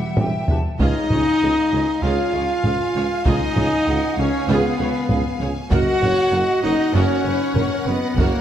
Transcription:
Already playing: trumpet G3, french horn section G3, violin section G4 E5, flute section F#5
0.17 tuba E1, double bass section E1, cello section E2, viola section G4, flute section G5, taiko low-mid
0.48 tuba E1, double bass section E1, cello section E2, viola section G4 B4, flute section A5, taiko low
0.78 cello section C#2, tuba C#2, double bass section C#2, french horn section D#4, trumpet D#4, viola section F4 G#4, flute section C#5, violin section D#5 F5 G#5, taiko
1.10 cello section C#2, tuba C#2, double bass section C#2, viola section G#4 C#5, flute section D#5, taiko low-mid
1.42 cello section C#2, tuba C#2, double bass section C#2, viola section G#4
1.72 cello section C#2, tuba C#2, double bass section C#2, viola section G#4 C#5
2.02 cello section C#2, double bass section C#2, tuba C#2, trumpet F4, french horn section F4, viola section F4 G#4, flute section C#5, violin section F5
2.33 cello section C#2, double bass section C#2, tuba C#2, viola section G#4 C#5, flute section F5
2.64 cello section C#2, double bass section C#2, tuba C#2, viola section G#4, taiko low-mid
2.95 cello section C#2, double bass section C#2, tuba C#2, viola section G#4 C#5
3.25 cello section C#2, double bass section C#2, tuba C#2, french horn section D#4, trumpet D#4, viola section F4 G#4, violin section D#5, flute section G#5, taiko
3.56 cello section C#2, double bass section C#2, tuba C#2, viola section G#4 C#5, taiko low-mid
3.87 double bass section C#2, cello section C#2, tuba C#2, viola section G#4, flute section F#5
4.17 cello section C#2, double bass section C#2, tuba C#2, french horn section C#4, trumpet C#4, viola section G#4 C#5, violin section C#5, flute section F5
4.47 cello section C#2, double bass section C#2, tuba C#2, french horn section B3, trumpet B3, viola section F4 G#4, violin section B4
4.79 cello section C#2, double bass section C#2, tuba C#2, viola section G#4 C#5
5.09 cello section C#2, tuba C#2, double bass section C#2, viola section G#4, taiko low-mid
5.39 cello section C#2, tuba C#2, double bass section C#2, viola section G#4 C#5
5.70 tuba F#1, double bass section F#1, cello section F#2, trumpet F#4, french horn section F#4, viola section F#4 A#4, flute section D#5, violin section F#5, taiko
6.01 tuba F#1, double bass section F#1, cello section F#2, viola section A#4 C#5, flute section C#5, taiko low-mid
6.32 tuba F#1, double bass section F#1, cello section F#2, viola section A#4, flute section D#5
6.62 tuba F#1, double bass section F#1, cello section F#2, trumpet D#4, french horn section D#4, viola section A#4 C#5, violin section D#5
6.93 tuba F#1, double bass section F#1, cello section F#2, trumpet C#4, french horn section C#4, viola section F#4 A#4, flute section C#5, violin section C#5
7.24 tuba F#1, double bass section F#1, cello section F#2, viola section F#4 C#5, flute section B4
7.55 tuba F#1, double bass section F#1, cello section F#2, viola section A#4, flute section A#4, taiko low-mid
7.85 tuba F#1, double bass section F#1, cello section F#2, french horn section B3, trumpet B3, viola section F#4 C#5, violin section B4, flute section D#5
8.17 double bass section F#1, tuba F#1, cello section F#2, trumpet A#3, french horn section A#3, viola section F#4 A#4, violin section A#4, flute section C#5, taiko

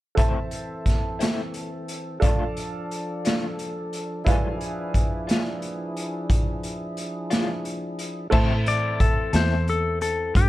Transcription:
0.15 clean electric guitar A2 A3 C4, tonewheel organ E3 C4 A4, upright piano A4 C5 E5 A5, kick, closed hi-hat
0.19 clean electric guitar E4
0.51 closed hi-hat
0.86 kick, snare, closed hi-hat
1.19 clean electric guitar A2 A3 C4 E4, snare, closed hi-hat
1.54 closed hi-hat
1.88 closed hi-hat
2.20 clean electric guitar D3 A3 D4, tonewheel organ F3 D4 A4, upright piano A4 D5 F5 A5, kick, closed hi-hat
2.24 clean electric guitar F4
2.57 closed hi-hat
2.91 closed hi-hat
3.25 clean electric guitar D3 A3 D4 F4, snare, closed hi-hat
3.59 closed hi-hat
3.93 closed hi-hat
4.24 clean electric guitar E3 G#3 D4 F4, tonewheel organ F3 F#3 D4 A4, upright piano E4 B4 D5 F5 G#5, kick, closed hi-hat
4.57 tonewheel organ F3 D4 E4 G#4, closed hi-hat
4.94 kick, closed hi-hat
5.27 clean electric guitar E3 G#3 D4 F4, snare, closed hi-hat
5.62 closed hi-hat
5.97 closed hi-hat
6.30 kick, closed hi-hat
6.63 closed hi-hat
6.97 closed hi-hat
7.30 clean electric guitar E3 G#3 D4 F4, snare, closed hi-hat
7.65 closed hi-hat
7.99 closed hi-hat
8.30 fingered electric bass A2, tonewheel organ E3 C4 A4, clean electric guitar A3 C4 E4 A4, upright piano A4 C5 E5 A5, kick, crash
8.66 electric slide guitar D5, closed hi-hat
9.00 electric slide guitar A4, kick, closed hi-hat
9.33 fingered electric bass E2, clean electric guitar A3 C4 E4 A4, electric slide guitar C5, snare, closed hi-hat
9.68 electric slide guitar A4, closed hi-hat
10.01 electric slide guitar A4, closed hi-hat
10.35 fingered electric bass G2, electric slide guitar G4, kick, closed hi-hat

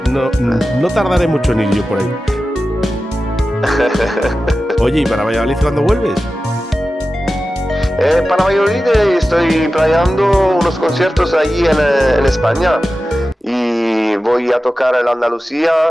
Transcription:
Already playing: analog synth pad C#4
0.05 analog synth bass B1, analog synth pad B3 D#4, analog polysynth C#4 D#4 B4, soft synth lead B4, kick, closed hi-hat
0.33 analog synth bass B1, kick, closed hi-hat
0.47 analog synth bass B1, analog polysynth C#4 D#4 B4
0.61 analog synth bass B1, soft synth lead D#5, snare, closed hi-hat
0.89 analog synth bass B1, analog polysynth C#4 D#4 C#5, closed hi-hat
1.03 analog synth bass B1
1.17 analog synth bass B1, kick, closed hi-hat
1.31 analog synth bass B2
1.44 analog synth bass B1, analog polysynth C#4 D#4 B4, kick, closed hi-hat
1.72 analog synth bass B1, snare, closed hi-hat
1.86 analog polysynth C#4 D#4 B4
2.00 analog synth bass B2, closed hi-hat
2.28 analog synth bass A1, analog synth pad A3 E4, analog polysynth C#4 E4 A4, soft synth lead G#4, kick, closed hi-hat
2.55 analog synth bass A1, soft synth lead F#4, closed hi-hat
2.69 analog synth bass A1, analog polysynth C#4 E4 A4
2.83 analog synth bass A1, snare, closed hi-hat
3.11 analog synth bass A1, analog polysynth C#4 E4 A4, closed hi-hat
3.25 analog synth bass A1
3.39 analog synth bass A1, soft synth lead G#4, kick, closed hi-hat
3.53 analog synth bass A2
3.66 analog synth bass A1, analog polysynth C#4 E4 A4, closed hi-hat
3.94 analog synth bass A1, snare, closed hi-hat
4.08 analog polysynth C#4 E4 A4
4.22 analog synth bass A#1, analog synth pad A#3 F4, analog polysynth C#4 F4 A#4, closed hi-hat
4.50 soft synth lead A#4, kick, closed hi-hat
4.78 analog synth bass A#1, kick, closed hi-hat
4.92 analog synth bass A#1, analog polysynth C#4 F4 A#4
5.06 analog synth bass A#1, soft synth lead C#5, snare, closed hi-hat
5.33 analog synth bass A#1, analog polysynth C#4 F4 A#4, closed hi-hat
5.47 analog synth bass A#1
5.61 analog synth bass A#1, kick, closed hi-hat
5.75 analog synth bass A#2
5.89 analog synth bass A#1, analog polysynth C#4 F4 C#5, kick, closed hi-hat
6.17 analog synth bass A#1, snare, closed hi-hat
6.31 analog polysynth C#4 F4 A#4
6.44 analog synth bass A#2, open hi-hat
6.72 analog synth bass F#1, analog synth pad F#3 A#4, analog polysynth C#4 F#4 A#4, soft synth lead D#5, kick, closed hi-hat
7.00 analog synth bass F#1, closed hi-hat
7.14 analog synth bass F#1, analog polysynth C#4 F#4 C#5, soft synth lead F5
7.28 analog synth bass F#1, soft synth lead F#5, snare, closed hi-hat
7.56 analog synth bass F#1, analog polysynth C#4 F#4 A#4, closed hi-hat
7.69 analog synth bass F#1, soft synth lead D#5
7.83 analog synth bass F#1, kick, closed hi-hat
7.97 analog synth bass F#2
8.11 analog synth bass F#1, analog polysynth C#4 F#4 A#4, closed hi-hat
8.25 soft synth lead C#5
8.39 analog synth bass F#1, snare, closed hi-hat
8.53 analog polysynth C#4 F#4 A#4
8.66 analog synth bass F#2, soft synth lead D#5, closed hi-hat
8.94 analog synth bass B1, analog synth pad D#3 B3, analog polysynth C#4 D#4 B4, kick, closed hi-hat
9.22 analog synth bass B1, kick, closed hi-hat
9.36 analog synth bass B1, analog polysynth C#4 D#4 B4
9.50 analog synth bass B1, snare, closed hi-hat
9.78 analog synth bass B1, analog polysynth C#4 D#4 B4, closed hi-hat
9.92 analog synth bass B1
10.05 analog synth bass B1, kick, closed hi-hat
10.19 analog synth bass B2
10.33 analog synth bass B1, analog polysynth C#4 D#4 F4, kick, closed hi-hat
10.61 analog synth bass B1, snare, closed hi-hat
10.75 analog polysynth C#4 D#4 F#4
10.89 analog synth bass B2, closed hi-hat
11.17 analog synth bass A1, analog synth pad E3 A3 C#4, analog polysynth C#4 E4 A4, soft synth lead B4, kick, closed hi-hat
11.44 analog synth bass A1, soft synth lead A4, closed hi-hat
11.58 analog synth bass A1, analog polysynth C#4 E4 A4
11.72 analog synth bass A1, snare, closed hi-hat
12.00 analog synth bass A1, analog polysynth C#4 E4 A4, closed hi-hat
12.14 analog synth bass A1
12.28 analog synth bass A1, soft synth lead B4, kick, closed hi-hat
12.42 analog synth bass A2
12.55 analog synth bass A1, analog polysynth C#4 E4 A4, closed hi-hat
12.69 soft synth lead B4
12.83 analog synth bass A1, snare, closed hi-hat
12.97 analog polysynth C#4 E4 G#4
13.11 analog synth bass C#2, analog synth pad C#3 G#3 F4, analog polysynth C#4 F4 G#4, soft synth lead A#4, closed hi-hat

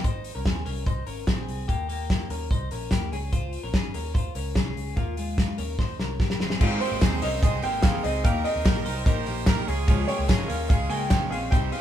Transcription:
0.04 picked electric bass G#1, clean electric guitar D#4 C5, kick, closed hi-hat
0.24 open hi-hat
0.35 picked electric bass C2, clean electric guitar C#4 A#4
0.45 picked electric bass D#2, clean electric guitar C4 G#4, kick, snare, closed hi-hat
0.66 picked electric bass C2, clean electric guitar C#4 A#4, open hi-hat
0.86 clean electric guitar D#4 C5, kick, closed hi-hat
1.07 picked electric bass G#1, clean electric guitar C#4 A#4, open hi-hat
1.27 picked electric bass A#1, clean electric guitar C4 G#4, kick, snare, closed hi-hat
1.48 picked electric bass C2, open hi-hat
1.68 picked electric bass D#2, clean electric guitar A#3 G4, kick, closed hi-hat
1.89 clean electric guitar A#3 G4, open hi-hat
2.10 kick, snare, closed hi-hat
2.30 picked electric bass D#2, clean electric guitar C#4 A#4, open hi-hat
2.51 picked electric bass C2, clean electric guitar D#4 C5, kick, closed hi-hat
2.71 picked electric bass A#1, clean electric guitar C#4 A#4, open hi-hat
2.91 picked electric bass D#2, clean electric guitar A#3 G4, kick, snare, closed hi-hat
3.12 picked electric bass C#2, clean electric guitar C#4 G#4, open hi-hat
3.32 clean electric guitar F4 C5, kick, closed hi-hat
3.53 open hi-hat
3.63 picked electric bass A#1, clean electric guitar C#4 A#4
3.74 picked electric bass G#1, clean electric guitar C#4 G#4, kick, snare, closed hi-hat
3.94 picked electric bass D#2, clean electric guitar C#4 A#4, open hi-hat
4.14 clean electric guitar F4 C5, kick, closed hi-hat
4.35 picked electric bass C#2, clean electric guitar C#4 A#4, open hi-hat
4.55 picked electric bass C2, clean electric guitar C#4 G#4, kick, snare, closed hi-hat
4.76 picked electric bass C#2, open hi-hat
4.96 picked electric bass D#2, clean electric guitar A#3 F4, kick, closed hi-hat
5.17 clean electric guitar G#3 F4, open hi-hat
5.38 kick, snare, closed hi-hat
5.58 picked electric bass D#2, clean electric guitar C#4 A#4, open hi-hat
5.79 picked electric bass D#2, clean electric guitar D#4 C5, kick, snare
5.99 picked electric bass C2, clean electric guitar C#4 A#4, snare
6.20 picked electric bass A#1, clean electric guitar A#3 G4, kick, snare
6.30 snare
6.40 picked electric bass G1, clean electric guitar C4 G#4, snare
6.50 snare
6.61 picked electric bass G#1, clean electric guitar G#2 D#3 G#3 C4 D#4 F4 C5, trumpet C5, kick, crash
6.80 clean electric guitar G#3 A#3 C4 D#4 G4 C5, upright piano C5, open hi-hat
6.92 picked electric bass G#1
7.01 picked electric bass D#2, clean electric guitar G#2 D#3 G#3 C4 D#4 G#4 C5, kick, snare, clap, hi-hat pedal, ride
7.22 picked electric bass C2, clean electric guitar G#3 C4 C#4 D#4 A#4 C5, upright piano D#5, open hi-hat
7.42 picked electric bass C2, clean electric guitar G#3 C4 D#4 G#4 C5, upright piano D#5, kick, hi-hat pedal, ride
7.63 picked electric bass G#1, clean electric guitar G#3 A#3 C4 D#4 G4 C5, upright piano G5, open hi-hat
7.83 clean electric guitar G#2 D#3 G#3 C4 D#4 C5, trumpet G#4, upright piano F5, kick, snare, clap, hi-hat pedal, ride
8.03 picked electric bass C#2, clean electric guitar G#3 C4 D#4 G#4 C5, upright piano D#5, open hi-hat
8.24 picked electric bass D#2, clean electric guitar D#3 A#3 D#4 G4 A#4, trumpet A#4, upright piano F5, kick, hi-hat pedal, ride
8.44 clean electric guitar C4 D#4 G4 G#4 A#4, upright piano D#5, open hi-hat
8.56 picked electric bass D#2
8.65 picked electric bass A#1, clean electric guitar D#3 A#3 D#4 G4 A#4, kick, snare, clap, hi-hat pedal, ride
8.85 picked electric bass C2, clean electric guitar D#4 G4 A#4 C5, open hi-hat
9.06 picked electric bass A#1, clean electric guitar A#3 D#4 G4 A#4, trumpet C5, kick, hi-hat pedal, ride
9.26 picked electric bass A#1, clean electric guitar A#3 D#4 G4 A#4, open hi-hat
9.46 clean electric guitar D#3 A#3 D#4 G4 A#4, trumpet A#4, kick, snare, clap, hi-hat pedal, ride
9.67 picked electric bass C#2, clean electric guitar G#3 C#4 F4 G#4 C#5, trumpet G#4, open hi-hat
9.88 clean electric guitar C#3 F3 G#3 C#4 F4 C#5, kick, hi-hat pedal, ride
10.08 clean electric guitar G#3 A#3 C#4 F4 G4 C#5, upright piano C#5, open hi-hat
10.19 picked electric bass C#2
10.29 clean electric guitar C#3 F3 G#3 C#4 F4 G#4 C#5, trumpet A#4, kick, snare, clap, hi-hat pedal, ride
10.48 picked electric bass D#2, clean electric guitar G#3 C#4 F4 A#4 C#5, upright piano F5, open hi-hat
10.69 picked electric bass C#2, clean electric guitar G#3 C#4 F4 G#4 C#5, trumpet G#4, upright piano F5, kick, hi-hat pedal, ride
10.90 picked electric bass C#2, clean electric guitar G#3 A#3 C#4 F4 C#5 G5, upright piano G#5, open hi-hat
11.10 clean electric guitar C#3 F3 G#3 C#4 F4 C#5, upright piano G5, kick, snare, clap, hi-hat pedal, ride
11.31 picked electric bass A#1, clean electric guitar G#3 C4 C#4 F4 G#4 C#5, upright piano F5, open hi-hat
11.51 picked electric bass C2, clean electric guitar C3 G3 C4 D#4 G4 C5, trumpet G4, upright piano G5, kick, hi-hat pedal, ride
11.72 clean electric guitar C4 D#4 G4 G#4 C5, upright piano F5, open hi-hat

